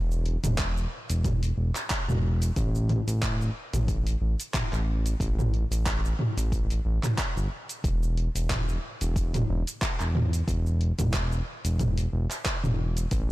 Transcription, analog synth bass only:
0, 0, Header, 1, 2, 480
1, 0, Start_track
1, 0, Tempo, 659341
1, 1868, Time_signature, 4, 2, 24, 8
1, 9695, End_track
2, 0, Start_track
2, 0, Title_t, "Analog synth bass"
2, 0, Program_c, 0, 38
2, 0, Note_on_c, 0, 28, 105
2, 271, Note_off_c, 0, 28, 0
2, 318, Note_on_c, 0, 28, 86
2, 627, Note_off_c, 0, 28, 0
2, 798, Note_on_c, 0, 28, 96
2, 1107, Note_off_c, 0, 28, 0
2, 1147, Note_on_c, 0, 28, 81
2, 1249, Note_off_c, 0, 28, 0
2, 1517, Note_on_c, 0, 28, 91
2, 1827, Note_off_c, 0, 28, 0
2, 1867, Note_on_c, 0, 33, 96
2, 2191, Note_off_c, 0, 33, 0
2, 2238, Note_on_c, 0, 33, 84
2, 2547, Note_off_c, 0, 33, 0
2, 2718, Note_on_c, 0, 33, 90
2, 3027, Note_off_c, 0, 33, 0
2, 3066, Note_on_c, 0, 33, 86
2, 3168, Note_off_c, 0, 33, 0
2, 3438, Note_on_c, 0, 33, 94
2, 3747, Note_off_c, 0, 33, 0
2, 3785, Note_on_c, 0, 33, 101
2, 4110, Note_off_c, 0, 33, 0
2, 4157, Note_on_c, 0, 33, 83
2, 4466, Note_off_c, 0, 33, 0
2, 4638, Note_on_c, 0, 33, 90
2, 4947, Note_off_c, 0, 33, 0
2, 4987, Note_on_c, 0, 33, 88
2, 5089, Note_off_c, 0, 33, 0
2, 5359, Note_on_c, 0, 31, 100
2, 5443, Note_off_c, 0, 31, 0
2, 5708, Note_on_c, 0, 28, 102
2, 6031, Note_off_c, 0, 28, 0
2, 6081, Note_on_c, 0, 28, 86
2, 6388, Note_off_c, 0, 28, 0
2, 6562, Note_on_c, 0, 28, 89
2, 6869, Note_off_c, 0, 28, 0
2, 6911, Note_on_c, 0, 28, 93
2, 7011, Note_off_c, 0, 28, 0
2, 7283, Note_on_c, 0, 28, 90
2, 7589, Note_off_c, 0, 28, 0
2, 7627, Note_on_c, 0, 28, 106
2, 7951, Note_off_c, 0, 28, 0
2, 8001, Note_on_c, 0, 28, 92
2, 8308, Note_off_c, 0, 28, 0
2, 8478, Note_on_c, 0, 28, 89
2, 8787, Note_off_c, 0, 28, 0
2, 8830, Note_on_c, 0, 28, 84
2, 8930, Note_off_c, 0, 28, 0
2, 9199, Note_on_c, 0, 28, 87
2, 9507, Note_off_c, 0, 28, 0
2, 9547, Note_on_c, 0, 33, 104
2, 9695, Note_off_c, 0, 33, 0
2, 9695, End_track
0, 0, End_of_file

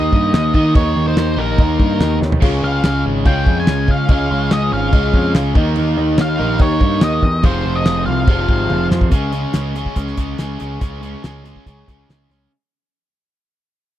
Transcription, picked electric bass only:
0, 0, Header, 1, 2, 480
1, 0, Start_track
1, 0, Tempo, 418118
1, 868, Time_signature, 4, 2, 24, 8
1, 9991, Tempo, 424628
1, 15961, End_track
2, 0, Start_track
2, 0, Title_t, "Picked electric bass"
2, 0, Program_c, 0, 34
2, 0, Note_on_c, 0, 39, 95
2, 120, Note_off_c, 0, 39, 0
2, 144, Note_on_c, 0, 43, 94
2, 360, Note_off_c, 0, 43, 0
2, 384, Note_on_c, 0, 39, 96
2, 600, Note_off_c, 0, 39, 0
2, 625, Note_on_c, 0, 51, 98
2, 840, Note_off_c, 0, 51, 0
2, 864, Note_on_c, 0, 39, 93
2, 1079, Note_off_c, 0, 39, 0
2, 1103, Note_on_c, 0, 39, 89
2, 1318, Note_off_c, 0, 39, 0
2, 1338, Note_on_c, 0, 39, 93
2, 1555, Note_off_c, 0, 39, 0
2, 1574, Note_on_c, 0, 34, 88
2, 1793, Note_off_c, 0, 34, 0
2, 1817, Note_on_c, 0, 39, 93
2, 2034, Note_off_c, 0, 39, 0
2, 2060, Note_on_c, 0, 43, 88
2, 2276, Note_off_c, 0, 43, 0
2, 2297, Note_on_c, 0, 39, 93
2, 2514, Note_off_c, 0, 39, 0
2, 2544, Note_on_c, 0, 39, 90
2, 2758, Note_off_c, 0, 39, 0
2, 2779, Note_on_c, 0, 37, 91
2, 2995, Note_off_c, 0, 37, 0
2, 3018, Note_on_c, 0, 37, 80
2, 3234, Note_off_c, 0, 37, 0
2, 3268, Note_on_c, 0, 37, 87
2, 3479, Note_off_c, 0, 37, 0
2, 3511, Note_on_c, 0, 32, 85
2, 3721, Note_off_c, 0, 32, 0
2, 3742, Note_on_c, 0, 37, 94
2, 3956, Note_off_c, 0, 37, 0
2, 3978, Note_on_c, 0, 41, 90
2, 4194, Note_off_c, 0, 41, 0
2, 4225, Note_on_c, 0, 37, 89
2, 4437, Note_off_c, 0, 37, 0
2, 4456, Note_on_c, 0, 49, 93
2, 4672, Note_off_c, 0, 49, 0
2, 4696, Note_on_c, 0, 37, 91
2, 4913, Note_off_c, 0, 37, 0
2, 4944, Note_on_c, 0, 37, 94
2, 5157, Note_off_c, 0, 37, 0
2, 5179, Note_on_c, 0, 37, 96
2, 5394, Note_off_c, 0, 37, 0
2, 5422, Note_on_c, 0, 32, 90
2, 5636, Note_off_c, 0, 32, 0
2, 5659, Note_on_c, 0, 37, 90
2, 5874, Note_off_c, 0, 37, 0
2, 5896, Note_on_c, 0, 41, 92
2, 6112, Note_off_c, 0, 41, 0
2, 6147, Note_on_c, 0, 37, 91
2, 6359, Note_off_c, 0, 37, 0
2, 6377, Note_on_c, 0, 39, 97
2, 6593, Note_off_c, 0, 39, 0
2, 6629, Note_on_c, 0, 39, 91
2, 6840, Note_off_c, 0, 39, 0
2, 6862, Note_on_c, 0, 39, 91
2, 7076, Note_off_c, 0, 39, 0
2, 7102, Note_on_c, 0, 39, 98
2, 7316, Note_off_c, 0, 39, 0
2, 7344, Note_on_c, 0, 34, 96
2, 7558, Note_off_c, 0, 34, 0
2, 7575, Note_on_c, 0, 39, 101
2, 7793, Note_off_c, 0, 39, 0
2, 7811, Note_on_c, 0, 43, 97
2, 8031, Note_off_c, 0, 43, 0
2, 8064, Note_on_c, 0, 39, 93
2, 8278, Note_off_c, 0, 39, 0
2, 8294, Note_on_c, 0, 40, 101
2, 8536, Note_on_c, 0, 29, 92
2, 8554, Note_off_c, 0, 40, 0
2, 8755, Note_off_c, 0, 29, 0
2, 8790, Note_on_c, 0, 29, 89
2, 9002, Note_off_c, 0, 29, 0
2, 9028, Note_on_c, 0, 29, 98
2, 9242, Note_off_c, 0, 29, 0
2, 9268, Note_on_c, 0, 36, 92
2, 9482, Note_off_c, 0, 36, 0
2, 9499, Note_on_c, 0, 29, 99
2, 9718, Note_off_c, 0, 29, 0
2, 9742, Note_on_c, 0, 32, 89
2, 9960, Note_off_c, 0, 32, 0
2, 9987, Note_on_c, 0, 29, 92
2, 10201, Note_off_c, 0, 29, 0
2, 10233, Note_on_c, 0, 41, 94
2, 10458, Note_off_c, 0, 41, 0
2, 10458, Note_on_c, 0, 37, 84
2, 10828, Note_off_c, 0, 37, 0
2, 10947, Note_on_c, 0, 37, 79
2, 11313, Note_off_c, 0, 37, 0
2, 11414, Note_on_c, 0, 37, 86
2, 11600, Note_off_c, 0, 37, 0
2, 11658, Note_on_c, 0, 37, 83
2, 11843, Note_off_c, 0, 37, 0
2, 11910, Note_on_c, 0, 37, 74
2, 12090, Note_off_c, 0, 37, 0
2, 12148, Note_on_c, 0, 37, 78
2, 12329, Note_off_c, 0, 37, 0
2, 12377, Note_on_c, 0, 37, 83
2, 12747, Note_off_c, 0, 37, 0
2, 12866, Note_on_c, 0, 37, 78
2, 13233, Note_off_c, 0, 37, 0
2, 13336, Note_on_c, 0, 37, 73
2, 13522, Note_off_c, 0, 37, 0
2, 13585, Note_on_c, 0, 37, 73
2, 13768, Note_off_c, 0, 37, 0
2, 13822, Note_on_c, 0, 37, 65
2, 14007, Note_off_c, 0, 37, 0
2, 14053, Note_on_c, 0, 37, 73
2, 14241, Note_off_c, 0, 37, 0
2, 15961, End_track
0, 0, End_of_file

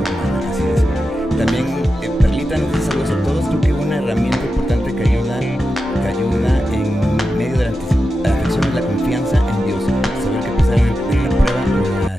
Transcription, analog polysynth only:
0, 0, Header, 1, 2, 480
1, 0, Start_track
1, 0, Tempo, 714286
1, 517, Time_signature, 4, 2, 24, 8
1, 8118, End_track
2, 0, Start_track
2, 0, Title_t, "Analog polysynth"
2, 0, Program_c, 0, 90
2, 0, Control_c, 0, 64, 127
2, 30, Note_on_c, 0, 55, 90
2, 32, Note_on_c, 0, 60, 84
2, 35, Note_on_c, 0, 62, 83
2, 39, Note_on_c, 0, 65, 82
2, 40, Note_on_c, 0, 70, 102
2, 486, Note_off_c, 0, 55, 0
2, 486, Note_off_c, 0, 60, 0
2, 488, Note_off_c, 0, 62, 0
2, 490, Note_off_c, 0, 65, 0
2, 490, Note_off_c, 0, 70, 0
2, 510, Note_on_c, 0, 53, 87
2, 514, Note_on_c, 0, 60, 78
2, 519, Note_on_c, 0, 62, 79
2, 525, Note_on_c, 0, 64, 80
2, 526, Control_c, 0, 64, 0
2, 529, Note_on_c, 0, 69, 97
2, 637, Control_c, 0, 64, 127
2, 1926, Note_off_c, 0, 53, 0
2, 1927, Note_off_c, 0, 60, 0
2, 1930, Note_off_c, 0, 62, 0
2, 1933, Note_off_c, 0, 64, 0
2, 1935, Note_off_c, 0, 69, 0
2, 1952, Note_on_c, 0, 53, 90
2, 1953, Note_on_c, 0, 60, 84
2, 1957, Note_on_c, 0, 62, 85
2, 1960, Note_on_c, 0, 64, 84
2, 1961, Note_on_c, 0, 69, 102
2, 2406, Note_off_c, 0, 53, 0
2, 2407, Note_off_c, 0, 60, 0
2, 2409, Note_off_c, 0, 62, 0
2, 2410, Note_off_c, 0, 64, 0
2, 2411, Note_off_c, 0, 69, 0
2, 2425, Note_on_c, 0, 55, 86
2, 2430, Note_on_c, 0, 60, 80
2, 2436, Note_on_c, 0, 62, 80
2, 2439, Note_on_c, 0, 65, 79
2, 2445, Control_c, 0, 64, 0
2, 2447, Note_on_c, 0, 70, 96
2, 2570, Control_c, 0, 64, 127
2, 3843, Note_off_c, 0, 55, 0
2, 3846, Note_off_c, 0, 60, 0
2, 3848, Note_off_c, 0, 62, 0
2, 3850, Note_off_c, 0, 65, 0
2, 3854, Note_off_c, 0, 70, 0
2, 3868, Note_on_c, 0, 55, 92
2, 3872, Note_on_c, 0, 60, 85
2, 3873, Note_on_c, 0, 62, 86
2, 3876, Note_on_c, 0, 65, 87
2, 3878, Note_on_c, 0, 70, 102
2, 4324, Note_off_c, 0, 55, 0
2, 4326, Note_off_c, 0, 60, 0
2, 4327, Note_off_c, 0, 62, 0
2, 4328, Note_off_c, 0, 65, 0
2, 4329, Note_off_c, 0, 70, 0
2, 4343, Note_on_c, 0, 53, 86
2, 4348, Note_on_c, 0, 60, 78
2, 4352, Note_on_c, 0, 62, 78
2, 4358, Note_on_c, 0, 64, 80
2, 4365, Note_on_c, 0, 69, 93
2, 4367, Control_c, 0, 64, 0
2, 4502, Control_c, 0, 64, 127
2, 5527, Note_off_c, 0, 53, 0
2, 5529, Note_off_c, 0, 60, 0
2, 5531, Note_off_c, 0, 62, 0
2, 5534, Note_off_c, 0, 64, 0
2, 5538, Note_off_c, 0, 69, 0
2, 5543, Note_on_c, 0, 53, 102
2, 5548, Note_on_c, 0, 60, 94
2, 5553, Note_on_c, 0, 62, 88
2, 5558, Note_on_c, 0, 64, 94
2, 5564, Note_on_c, 0, 69, 114
2, 6242, Note_off_c, 0, 53, 0
2, 6244, Note_off_c, 0, 60, 0
2, 6247, Note_off_c, 0, 62, 0
2, 6250, Note_off_c, 0, 64, 0
2, 6253, Note_off_c, 0, 69, 0
2, 6260, Note_on_c, 0, 55, 85
2, 6265, Note_on_c, 0, 60, 79
2, 6270, Note_on_c, 0, 62, 80
2, 6277, Note_on_c, 0, 65, 78
2, 6280, Note_on_c, 0, 70, 95
2, 6286, Control_c, 0, 64, 0
2, 6406, Control_c, 0, 64, 127
2, 7680, Note_off_c, 0, 55, 0
2, 7683, Note_off_c, 0, 60, 0
2, 7686, Note_off_c, 0, 62, 0
2, 7689, Note_off_c, 0, 65, 0
2, 7690, Note_off_c, 0, 70, 0
2, 7708, Note_on_c, 0, 55, 91
2, 7714, Note_on_c, 0, 60, 84
2, 7716, Note_on_c, 0, 62, 83
2, 7716, Note_on_c, 0, 65, 85
2, 7718, Note_on_c, 0, 70, 100
2, 8118, Note_off_c, 0, 55, 0
2, 8118, Note_off_c, 0, 60, 0
2, 8118, Note_off_c, 0, 62, 0
2, 8118, Note_off_c, 0, 65, 0
2, 8118, Note_off_c, 0, 70, 0
2, 8118, End_track
0, 0, End_of_file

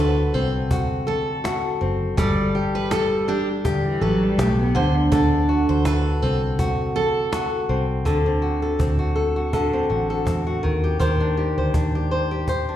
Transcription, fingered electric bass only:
0, 0, Header, 1, 2, 480
1, 0, Start_track
1, 0, Tempo, 736196
1, 1418, Time_signature, 4, 2, 24, 8
1, 8316, End_track
2, 0, Start_track
2, 0, Title_t, "Fingered electric bass"
2, 0, Program_c, 0, 33
2, 0, Note_on_c, 0, 38, 86
2, 193, Note_off_c, 0, 38, 0
2, 223, Note_on_c, 0, 36, 81
2, 1155, Note_off_c, 0, 36, 0
2, 1182, Note_on_c, 0, 30, 78
2, 1401, Note_off_c, 0, 30, 0
2, 1422, Note_on_c, 0, 31, 88
2, 2486, Note_off_c, 0, 31, 0
2, 2617, Note_on_c, 0, 33, 84
2, 2838, Note_off_c, 0, 33, 0
2, 2857, Note_on_c, 0, 35, 87
2, 3078, Note_off_c, 0, 35, 0
2, 3101, Note_on_c, 0, 38, 95
2, 3320, Note_off_c, 0, 38, 0
2, 3339, Note_on_c, 0, 38, 101
2, 3684, Note_off_c, 0, 38, 0
2, 3711, Note_on_c, 0, 38, 89
2, 4032, Note_off_c, 0, 38, 0
2, 4059, Note_on_c, 0, 36, 79
2, 4991, Note_off_c, 0, 36, 0
2, 5016, Note_on_c, 0, 36, 89
2, 5237, Note_off_c, 0, 36, 0
2, 5253, Note_on_c, 0, 38, 76
2, 5708, Note_off_c, 0, 38, 0
2, 5736, Note_on_c, 0, 38, 73
2, 6430, Note_off_c, 0, 38, 0
2, 6457, Note_on_c, 0, 33, 72
2, 6677, Note_off_c, 0, 33, 0
2, 6692, Note_on_c, 0, 40, 74
2, 6914, Note_off_c, 0, 40, 0
2, 6942, Note_on_c, 0, 39, 81
2, 7160, Note_off_c, 0, 39, 0
2, 7173, Note_on_c, 0, 39, 81
2, 7520, Note_off_c, 0, 39, 0
2, 7547, Note_on_c, 0, 38, 71
2, 7646, Note_off_c, 0, 38, 0
2, 7656, Note_on_c, 0, 39, 71
2, 8316, Note_off_c, 0, 39, 0
2, 8316, End_track
0, 0, End_of_file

